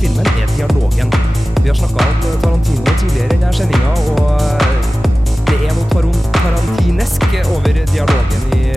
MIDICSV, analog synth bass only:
0, 0, Header, 1, 2, 480
1, 0, Start_track
1, 0, Tempo, 434783
1, 1729, Time_signature, 4, 2, 24, 8
1, 9660, End_track
2, 0, Start_track
2, 0, Title_t, "Analog synth bass"
2, 0, Program_c, 0, 38
2, 50, Note_on_c, 0, 33, 100
2, 146, Note_off_c, 0, 33, 0
2, 170, Note_on_c, 0, 33, 90
2, 266, Note_off_c, 0, 33, 0
2, 410, Note_on_c, 0, 33, 92
2, 506, Note_off_c, 0, 33, 0
2, 530, Note_on_c, 0, 33, 97
2, 626, Note_off_c, 0, 33, 0
2, 649, Note_on_c, 0, 33, 93
2, 746, Note_off_c, 0, 33, 0
2, 888, Note_on_c, 0, 33, 88
2, 986, Note_off_c, 0, 33, 0
2, 1009, Note_on_c, 0, 33, 100
2, 1106, Note_off_c, 0, 33, 0
2, 1129, Note_on_c, 0, 33, 98
2, 1226, Note_off_c, 0, 33, 0
2, 1370, Note_on_c, 0, 33, 87
2, 1466, Note_off_c, 0, 33, 0
2, 1489, Note_on_c, 0, 33, 99
2, 1586, Note_off_c, 0, 33, 0
2, 1609, Note_on_c, 0, 33, 95
2, 1706, Note_off_c, 0, 33, 0
2, 1849, Note_on_c, 0, 33, 89
2, 1946, Note_off_c, 0, 33, 0
2, 1969, Note_on_c, 0, 33, 99
2, 2066, Note_off_c, 0, 33, 0
2, 2089, Note_on_c, 0, 33, 91
2, 2186, Note_off_c, 0, 33, 0
2, 2329, Note_on_c, 0, 33, 93
2, 2426, Note_off_c, 0, 33, 0
2, 2449, Note_on_c, 0, 33, 102
2, 2546, Note_off_c, 0, 33, 0
2, 2570, Note_on_c, 0, 33, 91
2, 2666, Note_off_c, 0, 33, 0
2, 2810, Note_on_c, 0, 33, 86
2, 2906, Note_off_c, 0, 33, 0
2, 2929, Note_on_c, 0, 33, 107
2, 3026, Note_off_c, 0, 33, 0
2, 3049, Note_on_c, 0, 33, 98
2, 3146, Note_off_c, 0, 33, 0
2, 3289, Note_on_c, 0, 33, 88
2, 3386, Note_off_c, 0, 33, 0
2, 3408, Note_on_c, 0, 33, 99
2, 3506, Note_off_c, 0, 33, 0
2, 3529, Note_on_c, 0, 33, 93
2, 3626, Note_off_c, 0, 33, 0
2, 3770, Note_on_c, 0, 33, 87
2, 3866, Note_off_c, 0, 33, 0
2, 3889, Note_on_c, 0, 33, 102
2, 3986, Note_off_c, 0, 33, 0
2, 4009, Note_on_c, 0, 33, 90
2, 4106, Note_off_c, 0, 33, 0
2, 4249, Note_on_c, 0, 33, 91
2, 4346, Note_off_c, 0, 33, 0
2, 4370, Note_on_c, 0, 33, 100
2, 4466, Note_off_c, 0, 33, 0
2, 4490, Note_on_c, 0, 33, 94
2, 4586, Note_off_c, 0, 33, 0
2, 4730, Note_on_c, 0, 33, 85
2, 4827, Note_off_c, 0, 33, 0
2, 4850, Note_on_c, 0, 33, 103
2, 4946, Note_off_c, 0, 33, 0
2, 4970, Note_on_c, 0, 33, 95
2, 5066, Note_off_c, 0, 33, 0
2, 5210, Note_on_c, 0, 33, 84
2, 5306, Note_off_c, 0, 33, 0
2, 5330, Note_on_c, 0, 33, 100
2, 5426, Note_off_c, 0, 33, 0
2, 5450, Note_on_c, 0, 33, 97
2, 5546, Note_off_c, 0, 33, 0
2, 5690, Note_on_c, 0, 33, 86
2, 5786, Note_off_c, 0, 33, 0
2, 5810, Note_on_c, 0, 33, 98
2, 5907, Note_off_c, 0, 33, 0
2, 5930, Note_on_c, 0, 33, 92
2, 6026, Note_off_c, 0, 33, 0
2, 6170, Note_on_c, 0, 33, 89
2, 6266, Note_off_c, 0, 33, 0
2, 6289, Note_on_c, 0, 33, 99
2, 6386, Note_off_c, 0, 33, 0
2, 6409, Note_on_c, 0, 33, 94
2, 6506, Note_off_c, 0, 33, 0
2, 6649, Note_on_c, 0, 33, 83
2, 6746, Note_off_c, 0, 33, 0
2, 6769, Note_on_c, 0, 33, 105
2, 6866, Note_off_c, 0, 33, 0
2, 6890, Note_on_c, 0, 33, 97
2, 6986, Note_off_c, 0, 33, 0
2, 7129, Note_on_c, 0, 33, 87
2, 7226, Note_off_c, 0, 33, 0
2, 7249, Note_on_c, 0, 33, 98
2, 7346, Note_off_c, 0, 33, 0
2, 7369, Note_on_c, 0, 45, 94
2, 7466, Note_off_c, 0, 45, 0
2, 7609, Note_on_c, 0, 30, 88
2, 7706, Note_off_c, 0, 30, 0
2, 7729, Note_on_c, 0, 30, 101
2, 7826, Note_off_c, 0, 30, 0
2, 7849, Note_on_c, 0, 30, 91
2, 7946, Note_off_c, 0, 30, 0
2, 8089, Note_on_c, 0, 30, 90
2, 8186, Note_off_c, 0, 30, 0
2, 8210, Note_on_c, 0, 30, 101
2, 8306, Note_off_c, 0, 30, 0
2, 8330, Note_on_c, 0, 30, 91
2, 8426, Note_off_c, 0, 30, 0
2, 8570, Note_on_c, 0, 30, 84
2, 8667, Note_off_c, 0, 30, 0
2, 8690, Note_on_c, 0, 30, 100
2, 8787, Note_off_c, 0, 30, 0
2, 8810, Note_on_c, 0, 30, 96
2, 8907, Note_off_c, 0, 30, 0
2, 9050, Note_on_c, 0, 30, 88
2, 9147, Note_off_c, 0, 30, 0
2, 9170, Note_on_c, 0, 30, 96
2, 9267, Note_off_c, 0, 30, 0
2, 9291, Note_on_c, 0, 30, 94
2, 9387, Note_off_c, 0, 30, 0
2, 9530, Note_on_c, 0, 30, 90
2, 9627, Note_off_c, 0, 30, 0
2, 9660, End_track
0, 0, End_of_file